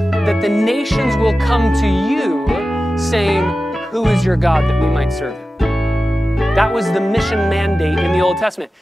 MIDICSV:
0, 0, Header, 1, 4, 480
1, 0, Start_track
1, 0, Tempo, 783290
1, 1514, Time_signature, 4, 2, 24, 8
1, 5160, End_track
2, 0, Start_track
2, 0, Title_t, "Pedal steel guitar"
2, 0, Program_c, 0, 26
2, 0, Note_on_c, 0, 76, 96
2, 76, Note_off_c, 0, 76, 0
2, 78, Note_on_c, 0, 73, 94
2, 86, Note_on_c, 0, 64, 71
2, 535, Note_off_c, 0, 64, 0
2, 560, Note_off_c, 0, 73, 0
2, 563, Note_on_c, 0, 72, 85
2, 566, Note_on_c, 0, 64, 65
2, 679, Note_off_c, 0, 72, 0
2, 679, Note_on_c, 0, 71, 85
2, 831, Note_off_c, 0, 64, 0
2, 855, Note_on_c, 0, 61, 63
2, 856, Note_on_c, 0, 69, 82
2, 858, Note_off_c, 0, 71, 0
2, 1495, Note_off_c, 0, 61, 0
2, 1525, Note_on_c, 0, 68, 80
2, 1529, Note_on_c, 0, 59, 66
2, 1539, Note_off_c, 0, 69, 0
2, 1977, Note_off_c, 0, 59, 0
2, 2010, Note_on_c, 0, 62, 64
2, 2013, Note_off_c, 0, 68, 0
2, 2015, Note_on_c, 0, 71, 88
2, 2273, Note_off_c, 0, 62, 0
2, 2276, Note_off_c, 0, 71, 0
2, 2294, Note_on_c, 0, 64, 65
2, 2303, Note_on_c, 0, 73, 79
2, 2344, Note_off_c, 0, 64, 0
2, 2352, Note_off_c, 0, 73, 0
2, 2486, Note_on_c, 0, 68, 65
2, 2491, Note_on_c, 0, 74, 82
2, 2563, Note_off_c, 0, 68, 0
2, 2568, Note_off_c, 0, 74, 0
2, 2787, Note_on_c, 0, 66, 64
2, 2794, Note_on_c, 0, 74, 88
2, 3231, Note_off_c, 0, 66, 0
2, 3235, Note_off_c, 0, 74, 0
2, 3451, Note_on_c, 0, 64, 64
2, 3464, Note_on_c, 0, 73, 83
2, 3898, Note_off_c, 0, 64, 0
2, 3926, Note_on_c, 0, 67, 69
2, 3932, Note_on_c, 0, 76, 89
2, 3943, Note_off_c, 0, 73, 0
2, 4375, Note_off_c, 0, 67, 0
2, 4399, Note_off_c, 0, 76, 0
2, 4401, Note_on_c, 0, 73, 75
2, 4411, Note_on_c, 0, 79, 94
2, 4853, Note_off_c, 0, 73, 0
2, 4887, Note_on_c, 0, 80, 101
2, 4892, Note_on_c, 0, 73, 82
2, 4896, Note_off_c, 0, 79, 0
2, 4998, Note_off_c, 0, 80, 0
2, 4998, Note_on_c, 0, 81, 101
2, 5154, Note_off_c, 0, 73, 0
2, 5160, Note_off_c, 0, 81, 0
2, 5160, End_track
3, 0, Start_track
3, 0, Title_t, "Ukulele"
3, 0, Program_c, 1, 24
3, 0, Note_on_c, 1, 61, 76
3, 0, Note_on_c, 1, 64, 78
3, 0, Note_on_c, 1, 68, 69
3, 73, Note_off_c, 1, 68, 0
3, 74, Note_off_c, 1, 61, 0
3, 75, Note_on_c, 1, 68, 55
3, 82, Note_on_c, 1, 61, 57
3, 84, Note_off_c, 1, 64, 0
3, 86, Note_on_c, 1, 64, 58
3, 89, Note_on_c, 1, 69, 65
3, 366, Note_off_c, 1, 68, 0
3, 368, Note_off_c, 1, 69, 0
3, 369, Note_off_c, 1, 61, 0
3, 371, Note_off_c, 1, 64, 0
3, 376, Note_on_c, 1, 69, 50
3, 382, Note_on_c, 1, 64, 47
3, 385, Note_on_c, 1, 61, 44
3, 559, Note_off_c, 1, 69, 0
3, 562, Note_off_c, 1, 64, 0
3, 563, Note_off_c, 1, 61, 0
3, 570, Note_on_c, 1, 61, 60
3, 572, Note_on_c, 1, 64, 62
3, 577, Note_on_c, 1, 69, 57
3, 1042, Note_off_c, 1, 61, 0
3, 1045, Note_off_c, 1, 69, 0
3, 1048, Note_off_c, 1, 64, 0
3, 1050, Note_on_c, 1, 64, 65
3, 1052, Note_on_c, 1, 61, 64
3, 1057, Note_on_c, 1, 69, 67
3, 1323, Note_off_c, 1, 69, 0
3, 1330, Note_on_c, 1, 69, 52
3, 1333, Note_off_c, 1, 64, 0
3, 1334, Note_off_c, 1, 61, 0
3, 1341, Note_on_c, 1, 64, 44
3, 1345, Note_on_c, 1, 61, 44
3, 1516, Note_off_c, 1, 69, 0
3, 1520, Note_off_c, 1, 61, 0
3, 1522, Note_off_c, 1, 64, 0
3, 1523, Note_on_c, 1, 62, 73
3, 1523, Note_on_c, 1, 68, 76
3, 1531, Note_on_c, 1, 64, 76
3, 1534, Note_on_c, 1, 71, 79
3, 1987, Note_off_c, 1, 68, 0
3, 1990, Note_off_c, 1, 62, 0
3, 1994, Note_off_c, 1, 71, 0
3, 1994, Note_on_c, 1, 68, 53
3, 1997, Note_on_c, 1, 62, 55
3, 2000, Note_off_c, 1, 64, 0
3, 2001, Note_on_c, 1, 71, 62
3, 2002, Note_on_c, 1, 64, 65
3, 2274, Note_off_c, 1, 71, 0
3, 2279, Note_off_c, 1, 64, 0
3, 2281, Note_on_c, 1, 71, 53
3, 2285, Note_off_c, 1, 68, 0
3, 2286, Note_off_c, 1, 62, 0
3, 2286, Note_on_c, 1, 64, 49
3, 2293, Note_on_c, 1, 62, 46
3, 2465, Note_off_c, 1, 62, 0
3, 2469, Note_on_c, 1, 68, 54
3, 2470, Note_off_c, 1, 64, 0
3, 2472, Note_off_c, 1, 71, 0
3, 2472, Note_on_c, 1, 62, 58
3, 2477, Note_on_c, 1, 64, 64
3, 2481, Note_on_c, 1, 71, 61
3, 2939, Note_off_c, 1, 68, 0
3, 2944, Note_off_c, 1, 62, 0
3, 2947, Note_on_c, 1, 68, 60
3, 2951, Note_on_c, 1, 62, 61
3, 2952, Note_off_c, 1, 64, 0
3, 2953, Note_off_c, 1, 71, 0
3, 2954, Note_on_c, 1, 64, 65
3, 2961, Note_on_c, 1, 71, 60
3, 3232, Note_off_c, 1, 71, 0
3, 3240, Note_on_c, 1, 71, 57
3, 3241, Note_off_c, 1, 64, 0
3, 3241, Note_off_c, 1, 68, 0
3, 3244, Note_off_c, 1, 62, 0
3, 3248, Note_on_c, 1, 64, 47
3, 3252, Note_on_c, 1, 62, 42
3, 3428, Note_on_c, 1, 67, 77
3, 3431, Note_off_c, 1, 62, 0
3, 3431, Note_off_c, 1, 64, 0
3, 3431, Note_off_c, 1, 71, 0
3, 3433, Note_on_c, 1, 61, 75
3, 3436, Note_on_c, 1, 69, 75
3, 3439, Note_on_c, 1, 64, 78
3, 3895, Note_off_c, 1, 67, 0
3, 3899, Note_off_c, 1, 61, 0
3, 3903, Note_on_c, 1, 67, 60
3, 3906, Note_on_c, 1, 61, 59
3, 3908, Note_off_c, 1, 69, 0
3, 3909, Note_off_c, 1, 64, 0
3, 3911, Note_on_c, 1, 64, 58
3, 3915, Note_on_c, 1, 69, 69
3, 4188, Note_off_c, 1, 69, 0
3, 4192, Note_off_c, 1, 64, 0
3, 4196, Note_on_c, 1, 69, 56
3, 4198, Note_off_c, 1, 61, 0
3, 4199, Note_off_c, 1, 67, 0
3, 4199, Note_on_c, 1, 64, 47
3, 4205, Note_on_c, 1, 61, 46
3, 4381, Note_off_c, 1, 64, 0
3, 4381, Note_on_c, 1, 67, 59
3, 4382, Note_off_c, 1, 61, 0
3, 4386, Note_off_c, 1, 69, 0
3, 4389, Note_on_c, 1, 64, 59
3, 4390, Note_on_c, 1, 61, 62
3, 4393, Note_on_c, 1, 69, 70
3, 4850, Note_off_c, 1, 67, 0
3, 4858, Note_on_c, 1, 67, 59
3, 4859, Note_off_c, 1, 61, 0
3, 4866, Note_on_c, 1, 61, 58
3, 4868, Note_off_c, 1, 69, 0
3, 4869, Note_off_c, 1, 64, 0
3, 4872, Note_on_c, 1, 64, 61
3, 4875, Note_on_c, 1, 69, 66
3, 5146, Note_off_c, 1, 69, 0
3, 5151, Note_off_c, 1, 64, 0
3, 5155, Note_off_c, 1, 61, 0
3, 5156, Note_off_c, 1, 67, 0
3, 5160, End_track
4, 0, Start_track
4, 0, Title_t, "Upright bass"
4, 0, Program_c, 2, 32
4, 0, Note_on_c, 2, 42, 86
4, 222, Note_off_c, 2, 42, 0
4, 556, Note_on_c, 2, 37, 93
4, 1180, Note_off_c, 2, 37, 0
4, 1511, Note_on_c, 2, 40, 84
4, 2136, Note_off_c, 2, 40, 0
4, 2479, Note_on_c, 2, 35, 91
4, 3101, Note_off_c, 2, 35, 0
4, 3435, Note_on_c, 2, 33, 91
4, 4058, Note_off_c, 2, 33, 0
4, 4394, Note_on_c, 2, 40, 94
4, 5018, Note_off_c, 2, 40, 0
4, 5160, End_track
0, 0, End_of_file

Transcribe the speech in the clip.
that the nations will come to you saying, Who is your God that we might serve him? That was the mission mandate in the Old Testament.